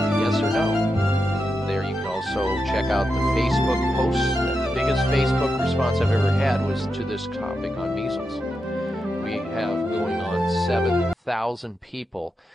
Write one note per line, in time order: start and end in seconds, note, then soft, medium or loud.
0.00 0.49 G#1 medium
0.00 0.49 G#2 loud
0.00 0.49 D4 medium
0.00 0.55 D4 loud
0.00 0.11 D4 medium
0.00 0.91 E4 loud
0.00 0.11 G#4 medium
0.00 0.05 E5 loud
0.00 0.11 E5 loud
0.00 0.14 E5 loud
0.00 0.12 E6 loud
0.11 0.21 B3 medium
0.11 0.21 E4 medium
0.11 0.19 D5 loud
0.11 0.17 D5 medium
0.11 0.32 D5 loud
0.11 0.32 D6 loud
0.22 0.32 D4 medium
0.22 0.32 G#4 medium
0.31 0.43 B3 medium
0.31 0.42 E4 medium
0.31 0.42 E5 loud
0.31 0.37 E5 loud
0.31 0.36 E6 loud
0.42 0.53 D4 medium
0.42 0.53 G#4 medium
0.42 0.47 F5 loud
0.42 0.52 F5 loud
0.42 0.48 F5 loud
0.42 0.53 F6 loud
0.52 0.95 A1 medium
0.52 0.95 A2 medium
0.52 0.63 A3 medium
0.52 1.82 C4 medium
0.52 0.94 E4 loud
0.52 0.63 E4 medium
0.52 0.58 G5 loud
0.52 0.74 G5 loud
0.52 0.63 G5 loud
0.52 0.74 G6 loud
0.63 0.74 C4 medium
0.63 0.74 A4 medium
0.74 0.85 A3 medium
0.74 0.85 E4 medium
0.74 0.94 F5 medium
0.74 0.94 F5 loud
0.74 0.84 F5 medium
0.74 0.82 F6 loud
0.85 0.96 C4 medium
0.85 0.96 A4 medium
0.95 2.05 G1 medium
0.95 2.05 G2 medium
0.95 1.56 G2 loud
0.95 1.06 E4 medium
0.95 2.01 G4 medium
0.95 1.06 G4 medium
0.95 2.04 G4 medium
0.95 1.38 F5 loud
0.95 1.39 F5 loud
0.95 1.38 F6 loud
1.07 1.18 C4 medium
1.07 1.16 E4 medium
1.17 1.28 E4 medium
1.17 1.28 G4 medium
1.29 1.39 C4 medium
1.29 1.39 E4 medium
1.39 1.48 G4 medium
1.39 1.82 E5 medium
1.39 1.81 E5 medium
1.39 1.82 E6 medium
1.61 1.71 B4 medium
1.73 1.81 A4 medium
1.82 2.04 B3 medium
1.82 2.04 A4 medium
1.82 1.92 F5 medium
1.82 1.87 F5 medium
1.82 1.88 F5 medium
1.82 1.93 F6 medium
1.92 1.97 G5 medium
1.92 2.06 G5 medium
1.92 2.03 G6 medium
2.03 2.25 G4 medium
2.03 2.08 B5 medium
2.03 2.16 B5 medium
2.03 2.17 B5 medium
2.03 2.14 B6 medium
2.14 2.25 A5 medium
2.14 2.25 A6 medium
2.25 4.72 C2 medium
2.25 4.72 C3 medium
2.25 2.35 G3 medium
2.25 3.06 C4 medium
2.25 3.05 E4 medium
2.25 2.35 E4 medium
2.25 2.33 G5 medium
2.25 2.47 G5 loud
2.25 2.35 G5 loud
2.25 2.46 G6 loud
2.36 2.47 C4 medium
2.36 2.47 G4 medium
2.46 2.57 G3 medium
2.46 2.57 E4 medium
2.46 2.56 B5 medium
2.46 2.59 B5 medium
2.46 2.56 B6 loud
2.56 2.67 C4 medium
2.56 2.68 G4 medium
2.56 2.66 A5 medium
2.56 2.67 A5 medium
2.56 2.68 A5 medium
2.56 2.66 A6 medium
2.67 2.77 G3 medium
2.67 2.77 E4 medium
2.67 3.07 E4 medium
2.67 2.75 A5 medium
2.67 2.73 A5 loud
2.67 2.77 A5 loud
2.67 2.88 A6 loud
2.79 2.89 C4 medium
2.79 2.89 G4 medium
2.89 2.99 G3 medium
2.89 2.99 E4 medium
2.89 3.11 G5 medium
2.89 2.97 G5 medium
2.89 3.10 G5 medium
2.89 3.10 G6 medium
2.99 3.09 C4 medium
2.99 3.10 G4 medium
3.08 3.19 G3 medium
3.08 3.51 C4 medium
3.08 3.52 E4 medium
3.08 3.51 E4 medium
3.08 3.19 E4 medium
3.08 3.50 C6 loud
3.08 3.53 C6 loud
3.08 3.51 C7 loud
3.20 3.30 C4 medium
3.20 3.31 G4 medium
3.30 3.41 G3 medium
3.30 3.41 E4 medium
3.41 3.52 C4 medium
3.41 3.52 G4 medium
3.50 4.10 C3 loud
3.50 3.61 A3 medium
3.50 3.92 C4 medium
3.50 3.92 F4 loud
3.50 3.61 F4 medium
3.50 3.92 F4 medium
3.50 3.56 A5 loud
3.50 3.72 A5 loud
3.50 3.73 A5 loud
3.50 3.72 A6 loud
3.62 3.72 C4 medium
3.62 3.72 A4 medium
3.72 3.83 A3 medium
3.72 3.83 F4 medium
3.72 3.77 C6 loud
3.72 3.85 C6 loud
3.72 3.83 C7 loud
3.83 3.93 C4 medium
3.83 3.94 A4 medium
3.83 3.93 A5 medium
3.83 3.93 A5 loud
3.83 3.93 A6 loud
3.93 4.03 A3 medium
3.93 4.36 C4 medium
3.93 4.34 C4 medium
3.93 4.03 F4 medium
3.93 4.34 F4 medium
3.93 4.03 A5 loud
3.93 4.00 A5 loud
3.93 4.02 A5 loud
3.93 4.02 A6 loud
4.04 4.14 C4 medium
4.04 4.14 A4 medium
4.14 4.24 A3 medium
4.14 4.24 F4 medium
4.14 4.35 G5 loud
4.14 4.21 G5 loud
4.14 4.35 G5 loud
4.14 4.35 G6 loud
4.24 4.35 C4 medium
4.24 4.35 A4 medium
4.34 4.44 A3 medium
4.34 4.75 A3 medium
4.34 4.75 C4 medium
4.34 4.44 F4 medium
4.34 4.75 F4 medium
4.34 4.41 F5 loud
4.34 4.55 F5 loud
4.34 4.44 F5 loud
4.34 4.55 F6 loud
4.45 4.55 C4 medium
4.45 4.55 A4 medium
4.55 4.66 A3 medium
4.55 4.66 F4 medium
4.55 4.67 E5 medium
4.55 4.67 E5 loud
4.55 4.66 E5 loud
4.55 4.66 E6 loud
4.65 4.75 C4 medium
4.65 4.76 A4 medium
4.65 4.77 D5 medium
4.65 4.75 D5 medium
4.65 4.76 D5 medium
4.65 4.76 D6 loud
4.75 5.55 C2 loud
4.75 5.55 C3 medium
4.75 5.16 G3 loud
4.75 5.55 C4 medium
4.75 5.55 G4 medium
4.75 5.55 G4 loud
4.75 4.96 E5 loud
4.75 4.97 E5 loud
4.75 4.97 E6 loud
4.96 5.06 G5 loud
4.96 5.02 G5 loud
4.96 5.01 G5 loud
4.96 5.07 G6 loud
5.06 5.17 F5 loud
5.06 5.11 F5 loud
5.06 5.12 F5 medium
5.06 5.16 F6 loud
5.17 5.58 C4 medium
5.17 5.37 F5 loud
5.17 5.40 F5 loud
5.17 5.24 F5 loud
5.17 5.25 F6 loud
5.37 5.59 E5 medium
5.37 5.58 E5 medium
5.37 5.45 E5 medium
5.37 5.58 E6 loud
5.58 6.01 F1 medium
5.58 6.02 F2 medium
5.58 6.03 A3 medium
5.58 6.02 C4 medium
5.58 6.01 C4 medium
5.58 6.02 A4 medium
5.58 6.03 A4 medium
5.58 5.80 F5 loud
5.58 5.68 F5 medium
5.58 5.65 F5 loud
5.58 5.66 F6 medium
5.80 5.90 C5 medium
5.80 6.03 C5 medium
5.80 6.02 C5 medium
5.80 6.02 C6 loud
6.01 7.13 G1 medium
6.01 6.64 G2 loud
6.01 7.13 G2 medium
6.01 7.12 G3 medium
6.01 6.45 C4 medium
6.01 6.46 C4 medium
6.01 6.46 G4 medium
6.01 6.45 G4 medium
6.01 6.45 F5 medium
6.01 6.26 F5 medium
6.01 6.46 F5 loud
6.01 6.46 F6 medium
6.46 6.67 C4 medium
6.46 6.89 C4 medium
6.46 6.67 G4 medium
6.46 6.89 G4 medium
6.46 6.68 E5 medium
6.46 6.68 E6 medium
6.68 6.78 C4 medium
6.68 6.72 C5 medium
6.68 6.78 C5 medium
6.68 6.81 C5 medium
6.68 6.79 C5 medium
6.79 6.85 A3 medium
6.79 6.83 A4 medium
6.79 6.84 A4 medium
6.79 6.92 A4 medium
6.79 6.84 A4 medium
6.79 6.91 A4 medium
6.90 7.13 B3 medium
6.90 7.33 B3 medium
6.90 7.13 G4 medium
6.90 7.00 G4 medium
6.90 7.33 B4 medium
6.90 7.36 B4 medium
6.90 7.33 B4 soft
7.33 8.16 C2 soft
7.33 9.88 G3 soft
7.33 7.74 A3 medium
7.33 7.55 C4 medium
7.33 7.74 G4 soft
7.33 7.55 C5 medium
7.33 7.55 C5 soft
7.33 7.55 C5 medium
7.33 7.58 C5 medium
7.33 9.82 C5 medium
7.33 7.54 C5 medium
7.55 7.77 D4 medium
7.55 7.61 D5 medium
7.55 7.76 D5 medium
7.55 7.77 D5 medium
7.55 7.79 D5 medium
7.77 8.20 G3 soft
7.77 8.19 E4 medium
7.77 8.60 G4 soft
7.77 8.21 E5 medium
7.77 8.19 E5 medium
7.77 8.20 E5 medium
7.77 8.21 E5 medium
8.19 8.61 D2 medium
8.19 8.62 A3 medium
8.19 8.40 D4 medium
8.19 8.40 D5 medium
8.19 8.42 D5 medium
8.19 8.40 D5 medium
8.19 8.41 D5 medium
8.40 8.51 C4 medium
8.40 8.50 C5 medium
8.40 8.51 C5 medium
8.40 8.45 C5 medium
8.40 8.53 C5 medium
8.40 8.51 C5 medium
8.50 8.62 B3 medium
8.50 8.55 B4 medium
8.50 8.56 B4 medium
8.50 8.62 B4 medium
8.50 8.64 B4 medium
8.50 8.62 B4 medium
8.61 9.86 E2 medium
8.61 9.03 G3 medium
8.61 8.93 C4 medium
8.61 9.02 G4 medium
8.61 8.95 C5 medium
8.61 8.92 C5 medium
8.61 8.70 C5 medium
8.61 9.02 C5 medium
8.61 8.93 C5 medium
8.61 8.71 C5 medium
8.92 9.04 A3 medium
8.92 9.02 A4 medium
8.92 8.97 A4 medium
8.92 9.06 A4 medium
8.92 9.03 A4 medium
8.92 9.04 A4 medium
9.03 9.24 G3 medium
9.03 9.45 C4 medium
9.03 9.12 G4 medium
9.03 9.43 G4 medium
9.03 9.25 G4 medium
9.03 9.24 G4 medium
9.03 9.26 G4 medium
9.03 9.13 G4 medium
9.03 9.43 C5 soft
9.23 9.35 G4 medium
9.23 9.34 G5 medium
9.23 9.35 G5 medium
9.23 9.34 G5 medium
9.23 9.35 G5 medium
9.34 9.40 D4 medium
9.34 9.46 D5 medium
9.34 9.44 D5 medium
9.34 9.39 D5 medium
9.34 9.40 D5 medium
9.34 9.45 D5 medium
9.44 9.85 B3 medium
9.44 9.86 E4 medium
9.44 9.85 G4 medium
9.44 9.85 C5 medium
9.44 9.87 E5 medium
9.44 9.85 E5 medium
9.44 9.88 E5 medium
9.44 9.85 E5 medium
9.44 9.86 E5 medium
9.85 11.07 F2 medium
9.85 11.13 F3 medium
9.85 10.26 A3 medium
9.85 10.07 F4 medium
9.85 10.26 A4 medium
9.85 11.13 C5 medium
9.85 10.26 C5 medium
9.85 10.05 F5 medium
9.85 10.06 F5 medium
9.85 10.09 F5 medium
9.85 10.06 F5 medium
9.85 9.95 F5 medium
10.06 10.16 G4 medium
10.06 10.26 G5 medium
10.06 10.27 G5 medium
10.06 10.13 G5 medium
10.06 10.29 G5 medium
10.26 11.08 F3 medium
10.26 11.08 A4 medium
10.26 10.68 A4 loud
10.26 11.08 C5 medium
10.26 10.68 A5 medium
10.26 10.70 A5 medium
10.26 10.68 A5 medium
10.26 10.69 A5 medium
10.68 10.90 G4 loud
10.68 10.89 G5 medium
10.68 10.90 G5 medium
10.68 10.89 G5 medium
10.68 10.92 G5 medium
10.88 11.00 F4 loud
10.88 10.99 F5 medium
10.88 11.01 F5 medium
10.88 11.00 F5 medium
10.88 11.02 F5 medium
10.99 11.10 E4 medium
10.99 11.09 E5 medium
10.99 11.10 E5 medium
10.99 11.12 E5 medium
11.09 11.13 A1 medium
11.09 11.13 F3 medium
11.09 11.13 F4 loud
11.09 11.13 A4 medium
11.09 11.13 C5 medium
11.09 11.13 F5 medium
11.09 11.13 F5 loud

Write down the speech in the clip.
Yes or no? There you can also check out the Facebook posts that the biggest Facebook response I've ever had was to this topic on measles. We have going on 7,000 people